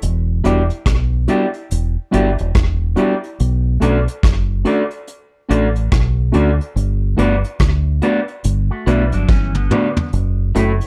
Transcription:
0.02 fingered electric bass E1, closed hi-hat
0.44 fingered electric bass E1, tine electric piano G3 B3 D4 F#4, clean electric guitar E4 G4 D5, closed hi-hat
0.70 closed hi-hat
0.86 fingered electric bass B1, kick, cross-stick, closed hi-hat
1.28 tine electric piano G3 B3 D4 F#4, clean electric guitar E4 G4 D5, closed hi-hat
1.54 closed hi-hat
1.71 fingered electric bass E1, closed hi-hat
2.11 fingered electric bass G1, tine electric piano G3 B3 D4 F#4, clean electric guitar E4 G4 D5, closed hi-hat
2.38 fingered electric bass E1, closed hi-hat
2.55 fingered electric bass E1, kick, cross-stick, closed hi-hat
2.96 tine electric piano G3 B3 D4 F#4, clean electric guitar E4 G4 D5, closed hi-hat
3.24 closed hi-hat
3.40 fingered electric bass B1, closed hi-hat
3.80 fingered electric bass B1, tine electric piano A3 C#4 D4 F#4, clean electric guitar F#4 A4 D5, closed hi-hat
4.08 closed hi-hat
4.23 fingered electric bass F#1, kick, cross-stick, closed hi-hat
4.64 tine electric piano A3 C#4 D4 F#4, clean electric guitar F#4 A4 D5, closed hi-hat
4.91 closed hi-hat
5.07 closed hi-hat
5.49 fingered electric bass A1, tine electric piano A3 C#4 D4 F#4, clean electric guitar F#4 A4 D5, closed hi-hat
5.75 closed hi-hat
5.92 fingered electric bass B1, kick, cross-stick, closed hi-hat
6.32 fingered electric bass D2, tine electric piano A3 C#4 D4 F#4, clean electric guitar F#4 A4 D5, closed hi-hat
6.61 closed hi-hat
6.76 fingered electric bass G1, closed hi-hat
7.17 fingered electric bass G1, tine electric piano A3 B3 D4 F#4, clean electric guitar F#4 B4 D5, closed hi-hat
7.44 closed hi-hat
7.59 fingered electric bass D2, kick, cross-stick, closed hi-hat
8.02 tine electric piano A3 B3 D4 F#4, clean electric guitar F#4 B4 D5, closed hi-hat
8.28 closed hi-hat
8.44 fingered electric bass G1, closed hi-hat
8.71 clean electric guitar A3 F#4
8.86 fingered electric bass B1, clean electric guitar G3 E4 F#4 B4 D5, tine electric piano A3 B3 D4 F#4, closed hi-hat
9.12 fingered electric bass G1, clean electric guitar F#3 D4, closed hi-hat
9.29 fingered electric bass G1, clean electric guitar E3 C#4, kick, high tom
9.55 clean electric guitar D3 B3, mid tom
9.71 tine electric piano A3 B3 D4 F#4, clean electric guitar F#4 B4 D5, mid tom
9.97 floor tom
10.13 fingered electric bass F#1, closed hi-hat
10.55 fingered electric bass F#1, tine electric piano A3 C#4 E4 F#4, clean electric guitar E4 A4 C#5, closed hi-hat
10.81 closed hi-hat

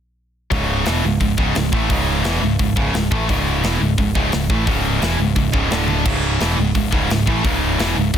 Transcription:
0.51 picked electric bass C#1, distorted electric guitar C#2 G#2 C#3, kick, open hi-hat
0.85 picked electric bass E1, distorted electric guitar E2 B2 E3, snare, open hi-hat
1.03 picked electric bass C#1, distorted electric guitar C#2 G#2
1.20 picked electric bass C#1, distorted electric guitar C#2 G#2, kick, open hi-hat
1.37 picked electric bass C#1, distorted electric guitar C#2 G#2 C#3, kick
1.55 picked electric bass C#1, distorted electric guitar C#2 G#2, snare, open hi-hat
1.72 picked electric bass A1, distorted electric guitar A2 E3 A3, kick
1.90 picked electric bass C#1, distorted electric guitar C#2 G#2 C#3, kick, open hi-hat
2.24 picked electric bass E1, distorted electric guitar E2 B2 E3, snare, open hi-hat
2.42 picked electric bass C#1, distorted electric guitar C#2 G#2
2.59 picked electric bass C#1, distorted electric guitar C#2 G#2, kick, open hi-hat
2.76 picked electric bass C#1, distorted electric guitar C#2 G#2 C#3, kick
2.94 picked electric bass C#1, distorted electric guitar C#2 G#2, snare, open hi-hat
3.11 picked electric bass A1, distorted electric guitar A2 E3 A3, kick
3.28 picked electric bass C#1, distorted electric guitar C#2 G#2 C#3, kick, open hi-hat
3.63 picked electric bass E1, distorted electric guitar E2 B2 E3, snare, open hi-hat
3.80 picked electric bass C#1, distorted electric guitar C#2 G#2
3.98 picked electric bass C#1, distorted electric guitar C#2 G#2, kick, open hi-hat
4.15 picked electric bass C#1, distorted electric guitar C#2 G#2 C#3, kick
4.32 picked electric bass C#1, distorted electric guitar C#2 G#2, snare, open hi-hat
4.50 picked electric bass A1, distorted electric guitar A2 E3 A3, kick
4.66 picked electric bass C#1, distorted electric guitar C#2 G#2 C#3, kick, open hi-hat
5.01 picked electric bass E1, distorted electric guitar E2 B2 E3, snare, open hi-hat
5.19 picked electric bass C#1, distorted electric guitar C#2 G#2
5.36 picked electric bass C#1, distorted electric guitar C#2 G#2, kick, open hi-hat
5.53 picked electric bass C#1, distorted electric guitar C#2 G#2 C#3, kick
5.71 picked electric bass D1, distorted electric guitar D2 A2 D3, snare, open hi-hat
5.88 high tom
6.05 picked electric bass C#1, distorted electric guitar C#2 G#2 C#3, kick, crash
6.40 picked electric bass E1, distorted electric guitar E2 B2 E3, snare, open hi-hat
6.57 picked electric bass C#1, distorted electric guitar C#2 G#2
6.75 picked electric bass C#1, distorted electric guitar C#2 G#2, kick, open hi-hat
6.91 picked electric bass C#1, distorted electric guitar C#2 G#2 C#3, kick
7.09 picked electric bass C#1, distorted electric guitar C#2 G#2, snare, open hi-hat
7.26 picked electric bass A1, distorted electric guitar A2 E3 A3, kick
7.42 picked electric bass C#1, distorted electric guitar C#2 G#2 C#3, kick, open hi-hat
7.78 picked electric bass E1, distorted electric guitar E2 B2 E3, snare, open hi-hat
7.96 picked electric bass C#1, distorted electric guitar C#2 G#2
8.14 picked electric bass C#1, distorted electric guitar C#2 G#2, kick, open hi-hat

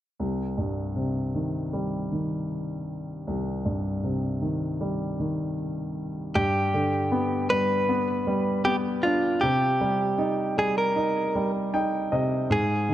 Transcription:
0.20 grand piano C2
0.58 grand piano G2
0.96 grand piano C3
1.35 grand piano D#3
1.73 grand piano G3
2.12 grand piano D#3
3.27 grand piano C2
3.65 grand piano G2
4.04 grand piano C3
4.42 grand piano D#3
4.81 grand piano G3
5.20 grand piano D#3
6.35 grand piano G2, clean electric guitar G4
6.74 grand piano D3
7.11 grand piano B3
7.50 grand piano G3, clean electric guitar B4
7.89 grand piano B3
8.27 grand piano G3
8.65 grand piano B3, clean electric guitar G4
9.03 grand piano D4, clean electric guitar F4
9.41 grand piano C3, clean electric guitar G4
9.81 grand piano G3
10.18 grand piano D#4
10.58 grand piano G3, clean electric guitar G#4
10.78 clean electric guitar A#4
10.96 grand piano D#4
11.35 grand piano G3
11.74 grand piano D#4 G5
12.12 grand piano C3 D#5
12.50 grand piano G#2, clean electric guitar G#4
12.89 grand piano D#3

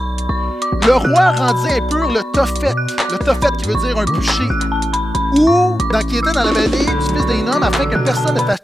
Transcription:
Already playing: 808-style bass B1, glass harmonica B3 F#4 D5, synth bell B5
0.18 closed hi-hat
0.29 808-style bass B1, synth bell C#6
0.62 synth bell D6, closed hi-hat
0.72 808-style bass A1
0.83 synth bell E6, clap, closed hi-hat
1.04 808-style bass B2, synth bell F#6
1.16 closed hi-hat
1.26 synth bell A5
1.37 closed hi-hat
1.48 synth bell B5, closed hi-hat
1.69 808-style bass B1, synth bell B5, closed hi-hat
1.91 closed hi-hat
2.02 synth bell C#6
2.34 808-style bass B1, synth bell D6, closed hi-hat
2.56 closed hi-hat
2.67 808-style bass B2
2.77 synth bell F#6
2.89 closed hi-hat
2.99 synth bell D6, clap
3.10 closed hi-hat
3.21 808-style bass B1, cross-stick, open hi-hat
3.42 808-style bass A1, glass harmonica A3 C#4 E4, synth bell B5, closed hi-hat
3.64 808-style bass A2, closed hi-hat
3.75 808-style bass A1, synth bell C#6
4.07 808-style bass E3, synth bell D6, closed hi-hat
4.18 808-style bass A1
4.28 synth bell E6, clap, closed hi-hat
4.39 808-style bass A2
4.50 808-style bass A1, synth bell F#6
4.61 closed hi-hat
4.72 synth bell A5
4.82 closed hi-hat
4.93 synth bell B5, closed hi-hat
5.15 808-style bass A1, synth bell B5, closed hi-hat
5.36 closed hi-hat
5.47 808-style bass A2, synth bell C#6
5.80 808-style bass A1, synth bell D6, closed hi-hat
5.90 cross-stick
6.01 closed hi-hat
6.23 synth bell E6
6.34 closed hi-hat
6.44 synth bell C#6, snare
6.52 snare, closed hi-hat
6.59 snare
6.66 808-style bass A1, snare, open hi-hat
6.73 snare
6.80 snare
6.87 808-style bass B1, grand piano D3, glass harmonica B3 F#4 D5, synth bell B5, closed hi-hat
7.09 grand piano F#3, closed hi-hat
7.20 808-style bass B1, synth bell C#6
7.31 grand piano B3
7.52 grand piano F#3, synth bell D6, closed hi-hat
7.63 808-style bass A1
7.74 grand piano D3, synth bell E6, clap, closed hi-hat
7.95 808-style bass B2, grand piano F#3, synth bell F#6
8.06 closed hi-hat
8.17 grand piano D3, synth bell A5
8.28 closed hi-hat
8.39 grand piano B3, synth bell B5, closed hi-hat

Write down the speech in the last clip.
Le roi rendit impur le Tophet, le Tophet qui veut dire un bûcher, ou dans, qui était dans la vallée du fils d'Énom, afin que personne ne fasse